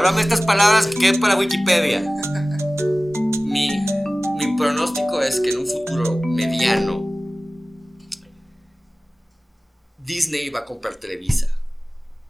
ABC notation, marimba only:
X:1
M:12/8
L:1/8
Q:3/8=110
K:G
V:1 name="Marimba"
c' z e B3 z3 d2 g- | g z d A3 z f2 d2 g- | g z b f3 z d2 B2 e- | e z8 z3 |
z12 |]
V:2 name="Marimba"
E,2 z G2 B, z2 G,2 D2 | D,2 z F2 A, z2 G,2 D2 | B,2 z d2 F z2 E,2 B,2 | [G,Gg]12- |
[G,Gg]12 |]